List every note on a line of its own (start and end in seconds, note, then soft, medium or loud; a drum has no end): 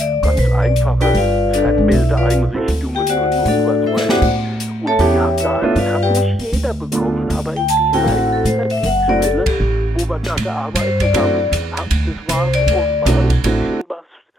0.00 0.19 D2 medium
0.00 0.23 D5 medium
0.23 0.36 D2 medium
0.23 0.38 C5 medium
0.23 open hi-hat soft
0.37 1.11 B1 medium
0.37 0.62 B4 medium
0.37 open hi-hat soft
0.62 0.71 D5 medium
0.76 closed hi-hat soft
1.00 1.13 D4 soft
1.00 1.13 F4 soft
1.00 1.15 G4 medium
1.00 1.13 A4 soft
1.00 1.13 B4 medium
1.00 1.15 B4 medium
1.00 1.15 D5 medium
1.00 1.15 G5 medium
1.00 open hi-hat soft
1.14 1.62 G1 medium
1.14 1.52 F4 medium
1.14 1.52 F5 medium
1.14 open hi-hat soft
1.18 1.52 B4 medium
1.18 1.52 D5 medium
1.53 1.89 D4 medium
1.53 1.89 A4 medium
1.53 1.89 B4 medium
1.53 1.89 D5 medium
1.53 closed hi-hat soft
1.65 1.77 A1 medium
1.78 1.90 G#1 medium
1.91 2.50 B1 medium
1.91 2.16 E4 medium
1.91 2.16 E5 medium
1.91 open hi-hat soft
2.17 2.30 F4 medium
2.17 2.30 B4 medium
2.17 2.30 D5 medium
2.17 2.30 F5 medium
2.30 closed hi-hat soft
2.54 2.67 C4 medium
2.54 2.67 E4 soft
2.54 2.68 F#4 soft
2.54 2.68 A4 medium
2.54 muted upright bass stroke soft
2.68 3.41 D2 medium
2.68 open hi-hat soft
2.95 3.08 G4 medium
2.95 3.07 G5 medium
3.07 3.44 F#4 medium
3.07 3.44 C5 medium
3.07 3.44 D5 medium
3.07 3.44 F#5 medium
3.07 closed hi-hat soft
3.32 open hi-hat soft
3.45 4.18 A2 medium
3.45 3.83 D4 soft
3.45 3.83 F#4 medium
3.45 3.83 A4 medium
3.45 3.82 D5 medium
3.45 open hi-hat soft
3.86 4.09 E4 medium
3.86 4.09 A4 medium
3.86 4.09 C5 medium
3.86 4.09 E5 medium
3.97 snare medium
4.08 4.21 B3 medium
4.08 4.21 C#4 medium
4.08 4.21 E4 medium
4.08 4.23 F#4 medium
4.08 4.22 G4 medium
4.08 4.23 C5 medium
4.08 4.23 D5 medium
4.08 4.23 F#5 medium
4.08 snare medium
4.22 4.95 A2 medium
4.22 kick medium
4.22 crash medium
4.60 closed hi-hat soft
4.87 5.00 A4 medium
4.87 5.00 C#5 medium
4.87 5.00 E5 medium
4.87 5.00 A5 medium
4.99 5.58 E2 medium
4.99 5.21 B3 medium
4.99 5.21 C#4 medium
4.99 5.22 E4 medium
4.99 5.21 G4 medium
4.99 5.36 G4 medium
4.99 5.36 C#5 medium
4.99 5.36 E5 medium
4.99 5.36 G5 medium
4.99 open hi-hat soft
5.38 5.75 E4 medium
5.38 5.75 B4 medium
5.38 5.75 C#5 medium
5.38 5.75 E5 medium
5.38 closed hi-hat soft
5.62 5.75 A3 medium
5.62 5.75 B3 medium
5.62 5.75 D4 medium
5.62 5.75 F4 medium
5.62 muted upright bass stroke soft
5.75 6.35 G2 medium
5.75 6.01 F4 medium
5.75 6.01 B4 medium
5.75 6.01 D5 medium
5.75 6.01 F5 medium
5.75 open hi-hat soft
6.03 6.10 G4 medium
6.03 6.11 B4 medium
6.03 6.11 D5 medium
6.03 6.10 G5 medium
6.15 closed hi-hat medium
6.39 muted upright bass stroke soft
6.39 open hi-hat soft
6.52 7.26 D2 medium
6.52 open hi-hat soft
6.92 7.30 A3 medium
6.92 7.30 B3 soft
6.92 7.30 D4 soft
6.92 7.31 F4 medium
6.92 closed hi-hat soft
7.30 8.03 D2 medium
7.30 open hi-hat soft
7.56 7.69 G5 medium
7.68 7.93 A5 loud
7.68 closed hi-hat soft
7.93 8.42 A3 medium
7.93 8.43 C4 medium
7.93 8.43 E4 medium
7.93 8.43 F#4 medium
7.93 8.07 G5 medium
7.93 open hi-hat soft
8.06 8.42 A1 medium
8.06 8.31 F#5 medium
8.06 open hi-hat soft
8.33 8.46 A4 medium
8.45 8.81 A2 medium
8.45 8.70 C5 medium
8.45 closed hi-hat soft
8.70 8.84 E5 medium
8.70 open hi-hat soft
8.83 9.42 F#1 medium
8.83 9.08 F#5 medium
8.83 open hi-hat soft
9.08 9.21 A3 medium
9.08 9.21 C4 medium
9.08 9.21 E4 medium
9.08 9.21 F#4 medium
9.08 9.22 D5 medium
9.22 9.47 A4 medium
9.22 closed hi-hat medium
9.46 9.83 G4 medium
9.46 muted upright bass stroke soft
9.46 kick medium
9.46 ride medium
9.60 10.33 A1 medium
9.99 closed hi-hat soft
10.23 snare soft
10.37 10.74 A2 medium
10.37 ride medium
10.75 11.12 G2 medium
10.75 hi-hat pedal soft
10.75 ride medium
10.79 11.01 C5 medium
11.00 11.50 D5 medium
11.00 kick soft
11.00 ride soft
11.13 11.51 F#2 medium
11.13 11.36 A3 medium
11.13 11.36 C4 medium
11.13 11.36 D4 medium
11.13 11.36 E4 medium
11.13 11.37 F#4 medium
11.13 ride medium
11.52 11.89 E2 medium
11.52 hi-hat pedal soft
11.52 ride medium
11.77 ride soft
11.91 12.13 D2 medium
11.91 ride medium
12.15 muted upright bass stroke soft
12.29 12.66 C2 medium
12.29 hi-hat pedal medium
12.29 ride medium
12.33 12.55 C5 medium
12.53 13.03 D5 medium
12.53 ride soft
12.67 13.04 D2 medium
12.67 ride medium
13.05 13.43 B1 medium
13.05 13.28 A3 medium
13.05 13.28 C4 soft
13.05 13.28 D4 soft
13.05 13.28 E4 soft
13.05 13.28 F#4 medium
13.05 hi-hat pedal medium
13.05 ride medium
13.30 kick medium
13.30 ride soft
13.44 13.67 A1 medium
13.44 13.81 A3 medium
13.44 13.81 C4 soft
13.44 13.81 D4 soft
13.44 13.81 E4 soft
13.44 13.81 F#4 medium
13.44 ride medium
13.68 muted upright bass stroke soft